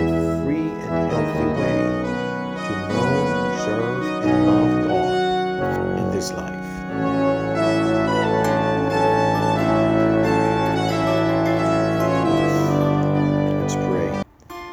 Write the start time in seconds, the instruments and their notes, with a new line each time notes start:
Already playing: tuba E2, trombone section E3, pipe organ E3 G#3 B3 E4, french horn section E4, trumpet section E5
0.86 tuba E2, trombone section E3, french horn section E4, trumpet section E5
1.10 tuba D#2, trombone section D#3, french horn section D#4, trumpet section D#5
1.31 tuba D#2, trombone section D#3, french horn section D#4, trumpet section D#5
1.54 tuba B1, pipe organ D#3 F#3 C#4 F#4, trombone section F#3 C#4, french horn section D#4, trumpet section D#5
2.04 french horn section B3, trumpet section B4
2.56 french horn section D#4, trumpet section D#5
2.90 tuba F#1, trombone section F#3 C#4, french horn section B3, trumpet section B4
3.56 french horn section D#4, trumpet section D#5
3.79 french horn section B3, trumpet section B4
4.02 french horn section D#4, trumpet section D#5
4.21 tuba B1, trombone section F#3 C#4, french horn section D#4, trumpet section D#5
4.88 french horn section F#4, trumpet section F#5
5.57 tuba F#1, trombone section F#3 C#4
6.90 tuba A1, pipe organ E3 A3 C#4 F#4, trombone section F#3 C#4, french horn section C#4, trumpet section C#5
7.55 trombone section F#3 C#4, french horn section E4, trumpet section E5
8.08 french horn section B4, trumpet section B5
8.23 trombone section F#3 C#4, french horn section A4, trumpet section A5
8.90 trombone section F#3 C#4, french horn section A4, trumpet section A5
9.40 french horn section A4, trumpet section A5
9.55 trombone section F#3 C#4, french horn section E4, trumpet section E5
10.23 trombone section F#3 C#4, french horn section A4, trumpet section A5
10.75 french horn section F#4, trumpet section F#5
10.90 trombone section F#3 C#4, french horn section E4, trumpet section E5
11.57 trombone section F#3 C#4, french horn section E4, trumpet section E5
11.92 trombone section D#4
12.08 french horn section C#4, trumpet section C#5
12.24 tuba G1, pipe organ D3 G3 B3 D4, trombone section D3 B3, french horn section E4, trumpet section E5
12.69 french horn section D4, trumpet section D5
13.14 french horn section D4, trumpet section D5
13.60 trombone section D3 B3, french horn section B3, trumpet section B4
14.11 french horn section G3, trumpet section G4